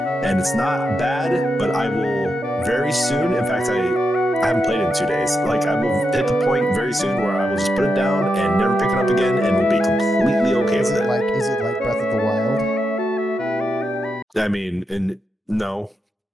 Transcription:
<<
  \new Staff \with { instrumentName = "Flute" } { \time 3/4 \key b \minor \tempo 4 = 77 fis''2. | fis''2.~ | fis''2.~ | \key e \dorian fis''8 r8 e''2~ |
e''2. | e''2 g''8 r8 | }
  \new Staff \with { instrumentName = "Oboe" } { \time 3/4 \key b \minor e''16 fis''16 ais''16 fis''16 e''16 fis''16 ais''16 fis''16 e''16 fis''16 ais''16 fis''16 | d''16 fis''16 b''16 fis''16 d''16 fis''16 b''16 fis''16 d''16 fis''16 b''16 fis''16 | d''16 fis''16 b''16 fis''16 d''16 fis''16 b''16 fis''16 d''16 fis''16 b''16 fis''16 | \key e \dorian d''16 e''16 g''16 b''16 g''16 e''16 d''16 e''16 g''16 b''16 g''16 e''16 |
d''16 e''16 gis''16 b''16 gis''16 e''16 d''16 e''16 gis''16 b''16 gis''16 e''16 | cis''16 e''16 a''16 e''16 cis''16 e''16 a''16 e''16 b'16 d''16 g''16 b''16 | }
  \new Staff \with { instrumentName = "Clarinet" } { \time 3/4 \key b \minor ais'2. | b'2.~ | b'2~ b'8 r8 | \key e \dorian b'2.~ |
b'2.~ | b'4 a'8 r8 g'4 | }
  \new Staff \with { instrumentName = "Bassoon" } { \time 3/4 \key b \minor cis'4. b8 ais4 | d'4. fis'4 e'8 | d'4. cis'8 b8 r8 | \key e \dorian d'4. g'4 fis'8 |
e'4. a'4 gis'8 | cis'4. fis'8 e'8 d'8 | }
  \new Staff \with { instrumentName = "French horn" } { \clef bass \time 3/4 \key b \minor cis2. | b,2~ b,8 r8 | d2. | \key e \dorian g2. |
gis2~ gis8 r8 | a2 b,4 | }
>>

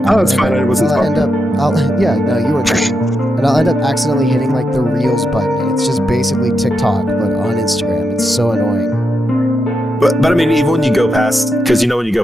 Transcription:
\new Staff \with { instrumentName = "Clean electric guitar" } { \time 4/4 \key g \minor \tempo 4 = 81 g,16 bes16 d'16 a'16 d'16 a'16 bes16 a'16 g,16 bes16 d'16 a'16 d'16 a'16 bes16 a'16 | bes,16 c'16 d'16 a'16 d'16 a'16 c'16 a'16 d16 c'16 d'16 bes'16 d'16 bes'16 c'16 bes'16 | g,8 bes8 a'8 d'8 a'8 d'8 bes8 d'8 | bes,8 c'8 a'8 d'8 a'8 d'8 c'8 d'8 | }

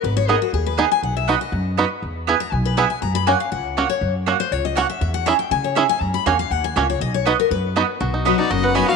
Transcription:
<<
  \new Staff \with { instrumentName = "Fiddle" } { \time 4/4 \key b \major \tempo 4 = 241 r1 | r1 | r1 | r1 |
r1 | r1 | r1 | r1 |
r4. d''8 dis''8 fis''8 gis''8 eis''8 | }
  \new Staff \with { instrumentName = "Steel-string acoustic guitar" } { \time 4/4 \key b \major << { b'8 cis''8 ais'8 fis'8 gis'8 b'8 dis''8 gis''8 | fis''8 e''8 dis''8 dis''2~ dis''16 r16 | r4. ais''8 gis''8 b'8 e''8 gis''8 | ais''8 b''8 gis''8 eis''8 fis''4. cis''8~ |
cis''8 r4 c''8 cis''8 dis''8 fis''8 e''8 | e''8 fis''8 ais''8 g''8 gis''8 cis''8 e''8 gis''8 | ais''8 b''8 gis''8 eis''8 fis''8 gis''8 e''8 cis''8 | dis''8 cis''8 b'8 ais'8 b'4.~ b'16 r16 |
r4 <fis b dis' fis'>8 <dis' fis'>8 r4 <fis b dis' fis'>8 <dis' fis'>8 | } \\ { r1 | r1 | r1 | r1 |
r1 | r1 | r1 | r1 |
b,2 fis,2 | } >> }
  \new Staff \with { instrumentName = "Mandolin" } { \time 4/4 \key b \major r4 <b gis' dis'' gis''>8 r4. <b gis' dis'' gis''>8 r8 | r4 <b fis' dis'' b''>8 r4. <b fis' dis'' b''>8 r8 | r4 <b e' b' gis''>8 r4. <b e' b' gis''>8 r8 | r4 <ais fis' cis'' fis''>8 r4. <ais fis' cis'' fis''>8 r8 |
r4 <ais fis' cis'' fis''>8 r4. <ais fis' cis'' fis''>8 r8 | r4 <cis' gis' e'' gis''>8 r4. <cis' gis' e'' gis''>8 r8 | r4 <ais fis' cis'' gis''>8 r4. <ais fis' cis'' gis''>8 r8 | r4 <b fis' dis'' b''>8 r4. <b fis' dis'' b''>8 r8 |
r4 <b fis' dis'' b''>8 r4. <b fis' dis'' b''>8 r8 | }
  \new Staff \with { instrumentName = "Five-string banjo" } { \time 4/4 \key b \major r4 <b dis' gis'>8 r4. <b dis' gis'>8 r8 | r4 <b dis' fis'>8 r4. <b dis' fis'>8 r8 | r4 <b e' gis'>8 r4. <b e' gis'>8 r8 | r4 <cis' fis'>8 r4. <cis' fis'>8 r8 |
r4 <cis' fis'>8 r4. <cis' fis'>8 r8 | r4 <cis' e' gis'>8 r4. <cis' e' gis'>8 r8 | r4 <cis' fis'>8 r4. <cis' fis'>8 r8 | r4 <b dis' fis'>8 r4. <b dis' fis'>8 r8 |
fis'8 dis'8 b8 dis'8 fis'8 b'8 b8 fis'8 | }
  \new Staff \with { instrumentName = "Upright bass" } { \clef bass \time 4/4 \key b \major gis,,2 dis,2 | b,,2 fis,2 | e,2 b,,2 | fis,2 cis,2 |
fis,2 cis,2 | e,2 cis2 | fis,4 e,4 dis,4 cis,4 | b,,2 fis,2 |
b,,2 fis,,2 | }
>>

